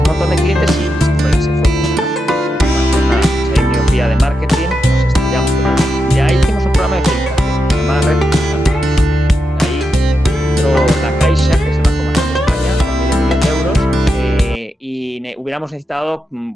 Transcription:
Already playing: D3 F3 A3 D4 F4 A4
0.05 D2 F3 D4 E4 G4, kick, closed hi-hat
0.37 D4 F4, closed hi-hat
0.55 F3 D4 C5
0.69 D4 F4, snare, clap, closed hi-hat
1.01 D2 E4, closed hi-hat
1.19 D4
1.33 D2 F4, kick, closed hi-hat
1.65 E4, kick, closed hi-hat
1.83 snare
1.97 D4 A4
2.16 B4
2.28 D4 F4 B4
2.60 C2 C3 G3 C4 E4 G4, kick, crash
2.93 G3 C4 D4 E4 G4, closed hi-hat
3.12 G4
3.23 E4, snare, clap, closed hi-hat
3.56 C2 G3 C4 E4 A4, kick, closed hi-hat
3.74 D4
3.88 C2, kick, closed hi-hat
4.20 kick, closed hi-hat
4.51 A4, snare, clap, closed hi-hat
4.71 B4
4.83 B1 C4, closed hi-hat
5.15 C2 C3 G3 C4 E4 G4, kick, closed hi-hat
5.47 D4, closed hi-hat
5.65 G3 C4 E4 G4
5.78 E4 G4, snare, clap, closed hi-hat
6.10 C2, closed hi-hat
6.29 C4
6.43 C2 G4, kick, closed hi-hat
6.74 D4 A4, kick, closed hi-hat
7.06 C4 B4, snare, clap, closed hi-hat
7.26 C5
7.37 C2 G3 C4 E4 G4, kick, closed hi-hat
7.70 D2 D3 A3 D4 E4 F4 A4, kick, closed hi-hat
8.02 A3 D4 F4 A4, closed hi-hat
8.21 G4
8.33 E4, snare, clap, closed hi-hat
8.65 D2 A3 D4 F4 A4, kick, closed hi-hat
8.83 D4
8.97 D2, kick, closed hi-hat
9.30 kick, closed hi-hat
9.61 F4, snare, clap, closed hi-hat
9.81 G4
9.93 C2 C4, closed hi-hat
10.25 D2 D3 F3 A3 D4 E4 A4, kick, closed hi-hat
10.57 D4, closed hi-hat
10.75 A3 D4 F4 G4 C5
10.88 D4, snare, clap, closed hi-hat
11.21 D2 C5, closed hi-hat
11.39 C4
11.53 D2 A4, kick, closed hi-hat
11.85 D4, kick, closed hi-hat
12.16 C4 C5, snare, clap, closed hi-hat
12.35 D5
12.47 B1 A3 D4 F4 B4, kick, open hi-hat
12.79 C2 C3 E3 G3 C4 E4 G4 E5, kick, closed hi-hat
13.11 G3 C4 D4 E4 A4, closed hi-hat
13.31 E5
13.43 E4, snare, clap, closed hi-hat
13.75 C2 G3 C4 E4 A4, kick, closed hi-hat
13.93 D4
14.07 C2 G4, kick, closed hi-hat
14.39 kick, closed hi-hat

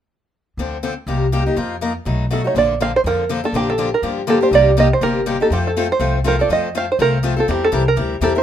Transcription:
0.57 D2 D3 F3 C4 D4 A4
0.83 D3 F3 C4 D4 A4
1.07 C2 C3 G3 A#3 D#4 G4
1.32 C3 G3 A#3 D#4 G4
1.46 A#3 D#4 G4
1.56 F2 F3 A#3 D#4 F4 A#4
1.81 F3 A#3 D#4 F4 A#4
2.05 B1 B2 F#3 A3 D#4 F#4
2.30 B2 F#3 A3 D#4 F#4 A4
2.44 A3 D#4 F#4 C#5
2.55 A#1 D3 F3 A#3 D4 A4 D5
2.80 D3 F3 A#3 D4 A4 F5
2.96 C5
3.04 F2 D3 F3 A#3 D4 A4 A#4
3.29 D3 F3 A#3 D4 A4
3.44 A#3 D4 A4
3.52 A#1 D3 F3 A#3 D4 G4
3.70 A4
3.78 D3 F3 A#3 D4 G4
3.94 A#4
4.02 G2 D3 F3 A#3 D4 G4
4.27 D3 F3 A#3 D4 G4 A4
4.41 A#3 D4 G4 C5
4.51 C2 C3 G3 A#3 D#4 G4 D5
4.77 C3 G3 A#3 D#4 G4 D#5
4.93 C5
5.01 G1 C3 G3 A#3 D#4 G4 A#4
5.26 C3 G3 A#3 D#4 G4
5.40 A#3 D#4 G4 A4
5.50 F2 F3 A3 C4 F4 G4 A4
5.67 A4
5.76 F3 A3 C4 F4 A4
5.92 C5
6.00 C2 F3 A3 C4 F4 A4
6.24 F3 A3 C4 F4 A4 A#4
6.39 C4 F4 A4 D5
6.49 F2 F3 A3 C4 F4 A4 D#5
6.75 F3 A3 C4 F4 A4 F5
6.92 C5
6.99 C2 F3 A3 C4 F4 A4 A#4
7.23 F3 A3 C4 F4 A4
7.36 C4 F4 A4
7.48 E2 E3 G3 C4 E4 G4 A#4
7.65 A4
7.72 C2 E3 G3 C4 E4 A#4
7.88 A#4
7.96 D2 E3 G3 C4 E4 A#4
8.21 E2 E3 G3 C4 E4 A4 A#4
8.35 C4 E4 A#4 C5

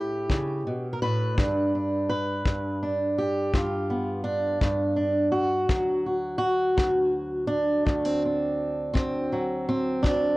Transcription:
Already playing: A2 E4 G4
0.30 C#3, kick
0.67 B2
0.93 A#4
1.02 A2 B4
1.38 G2 D4, kick
1.75 D4
2.10 B4
2.46 G2, kick
2.83 D4
3.18 G4
3.54 G2 F4, kick
3.90 B3
4.24 D4
4.61 G2, kick
4.96 D4
5.32 F#4
5.69 D2 F#3, kick
6.06 F#4
6.38 F#4
6.77 D2, kick
7.47 D4
7.85 D2 A3, kick
8.05 C4
8.25 C4
8.93 D2 C4, kick
9.32 F#3
9.69 C4
10.03 D2 D4, kick

